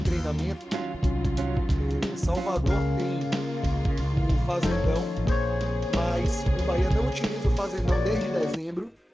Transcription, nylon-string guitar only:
0.73 0.91 F#3 medium
0.73 0.92 C#4 medium
0.73 0.92 F4 medium
1.38 1.57 F#3 medium
1.38 1.57 C#4 medium
1.38 1.57 F4 medium
2.37 2.51 F#3 medium
2.37 2.51 C#4 medium
2.37 2.51 F4 medium

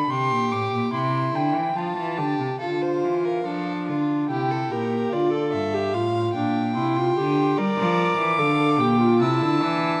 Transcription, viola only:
2.61 3.42 F4 medium
3.46 4.28 D4 medium
4.29 4.72 E4 medium
4.71 5.14 G4 medium
5.12 5.32 F4 medium
5.32 5.75 A4 medium
5.74 5.96 G4 medium
5.95 6.35 F4 medium
6.35 6.75 D4 medium
6.76 6.98 E4 medium
6.97 7.17 F4 medium
7.17 7.59 G4 medium
7.58 8.40 A#4 loud
8.39 8.80 A4 medium
8.80 9.00 G4 medium
9.00 9.23 F4 medium
9.22 9.64 E4 medium
9.63 10.00 D4 medium

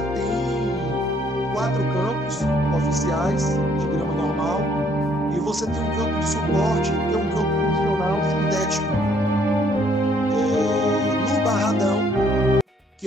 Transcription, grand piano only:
0.00 2.43 C2 soft
0.00 2.36 G3 soft
0.00 2.36 C4 soft
0.00 2.37 A#4 soft
2.40 3.19 D2 soft
3.22 5.63 G3 soft
3.22 5.63 A#3 soft
3.22 5.63 A#4 soft
5.67 6.46 D#2 soft
6.49 8.90 G3 soft
6.49 8.90 A#3 soft
6.49 8.90 A#4 soft
8.94 9.72 G#2 soft
9.75 12.12 G#3 soft
9.75 12.12 C4 soft
9.75 12.12 G#4 soft
12.15 12.61 C2 medium

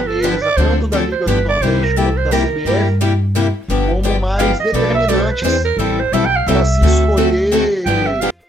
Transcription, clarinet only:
0.07 0.22 A4 medium
0.21 0.44 B4 medium
0.42 0.59 D5 loud
0.57 0.78 C5 medium
0.79 0.93 E4 soft
0.92 1.11 A4 medium
1.12 1.29 C5 medium
1.28 1.48 B4 medium
1.49 1.64 D5 medium
1.62 1.85 C5 medium
1.84 1.98 A#4 medium
1.97 2.19 A4 medium
2.18 2.34 C5 medium
2.33 3.01 A#4 medium
4.38 4.58 F5 medium
4.60 4.75 D#5 medium
4.74 4.94 D5 medium
4.95 5.10 E5 loud
5.09 5.21 D5 medium
5.19 5.32 C5 medium
5.31 5.44 B4 medium
5.42 5.64 C5 medium
5.65 5.80 A#4 medium
5.78 6.01 A4 medium
6.00 6.15 C5 medium
6.13 6.27 E5 medium
6.26 6.38 G5 loud
6.36 6.49 F5 medium
6.48 7.52 E5 medium
7.86 8.08 G5 medium
8.07 8.22 E5 medium
8.21 8.30 F5 medium

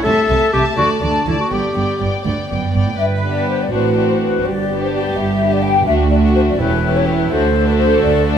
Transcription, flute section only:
2.98 3.04 E5 medium
3.25 3.48 D5 soft
3.49 3.60 C5 soft
3.61 3.73 D5 soft
3.72 4.08 B4 medium
4.09 4.21 C5 soft
4.21 4.44 B4 medium
4.44 4.80 D5 medium
4.82 4.93 C5 medium
4.92 5.16 D5 medium
5.14 5.51 E5 medium
5.52 5.64 D5 medium
5.62 5.87 G5 medium
5.86 5.92 E5 medium
6.10 6.16 D5 medium
6.35 6.40 C5 medium
6.48 6.59 D5 medium
6.59 6.95 B4 medium
6.96 7.07 C#5 medium
7.06 7.30 B4 medium
7.30 7.66 C5 medium
7.67 7.72 B4 medium
7.77 8.01 C5 medium
8.02 8.37 D5 medium

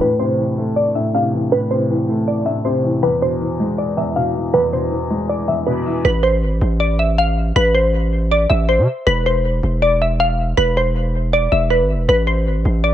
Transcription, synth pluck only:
0.01 0.18 B4 loud
0.19 0.73 C5 medium
0.76 0.93 D5 medium
0.95 1.12 E5 medium
1.15 1.50 F5 medium
1.52 1.69 B4 loud
1.71 2.24 C5 medium
2.28 2.44 D5 medium
2.46 2.63 E5 medium
2.65 3.00 C5 medium
3.03 3.19 B4 loud
3.22 3.75 C5 medium
3.78 3.95 D5 medium
3.98 4.14 E5 medium
4.16 4.52 F5 medium
4.54 4.70 B4 loud
4.73 5.26 C5 medium
5.29 5.46 D5 medium
5.48 5.65 E5 medium
5.66 6.02 B4 medium
6.05 6.21 B4 loud
6.23 6.77 C5 medium
6.80 6.97 D5 medium
6.99 7.16 E5 medium
7.18 7.54 F5 medium
7.56 7.72 B4 loud
7.75 8.28 C5 medium
8.31 8.48 D5 medium
8.50 8.66 E5 medium
8.69 9.04 C5 medium
9.07 9.23 B4 loud
9.26 9.79 C5 medium
9.82 9.99 D5 medium
10.02 10.18 E5 medium
10.20 10.55 F5 medium
10.57 10.74 B4 loud
10.77 11.30 C5 medium
11.33 11.50 D5 medium
11.52 11.69 E5 medium
11.70 12.06 B4 medium
12.09 12.25 B4 loud
12.27 12.80 C5 medium
12.84 12.93 D5 medium

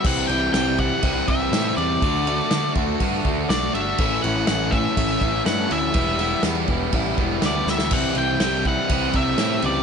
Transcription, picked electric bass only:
0.04 0.24 C2 loud
0.29 0.48 C2 medium
0.53 0.92 C2 loud
1.03 1.22 C2 loud
1.28 1.47 C2 medium
1.52 1.71 A2 medium
1.77 1.96 E2 medium
2.02 2.40 D2 loud
2.51 2.70 D3 medium
2.76 2.95 D2 loud
3.00 3.19 G2 loud
3.25 3.44 D2 medium
3.49 3.68 B1 medium
3.73 3.93 G1 medium
3.99 4.18 A1 medium
4.24 4.43 A1 medium
4.48 4.87 A1 medium
4.97 5.16 A1 loud
5.21 5.41 A1 medium
5.47 5.66 G2 loud
5.71 5.90 D2 medium
5.95 6.34 E1 loud
6.43 6.63 E2 medium
6.69 6.88 E1 loud
6.93 7.12 A1 loud
7.18 7.37 E1 medium
7.42 7.61 D2 medium
7.66 7.93 D2 medium
7.91 8.11 C2 medium
8.15 8.35 C2 medium
8.40 8.79 C2 medium
8.89 9.09 C2 loud
9.14 9.34 C2 medium
9.38 9.58 A2 medium
9.63 9.82 C#2 medium

